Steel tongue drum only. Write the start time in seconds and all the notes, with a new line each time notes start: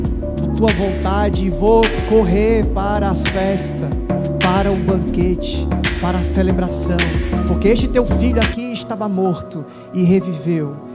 0.04 D4
0.23 D5
0.36 E4
0.55 D4
0.68 F4
0.87 D5
1.01 D4
1.19 C4
1.33 F4
1.52 D5
1.66 E4
1.84 D4
1.98 F4
2.16 A3
2.30 D4
2.49 C4
2.62 D4
2.81 D5
2.95 E4
3.14 D4
3.27 F4
3.46 D5
3.59 D4
3.78 C4
3.91 F4
4.10 D5
4.23 E4
4.42 D4
4.55 F4
4.74 A3
4.88 D4
5.06 C4
5.20 D4
5.39 D5
5.53 E4
5.71 D4
5.85 F4
6.03 D5
6.17 D4
6.36 C4
6.50 F4
6.68 D5
6.82 E4
7.00 D4
7.14 F4
7.33 A3
7.47 D4
7.65 C4
7.79 D4
7.97 D5
8.10 E4
8.29 D4
8.43 F4